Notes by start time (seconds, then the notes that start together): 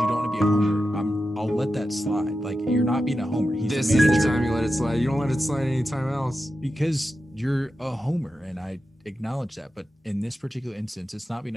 Already playing: D#3 A#4 D#5 C#6
0.40 G#2 D#6
0.94 D#4
1.48 G#4
2.06 D#4
2.67 B3
3.32 D#4
3.90 G#1 D#2
3.97 D#4 G#4 G#6
4.05 B4 G#5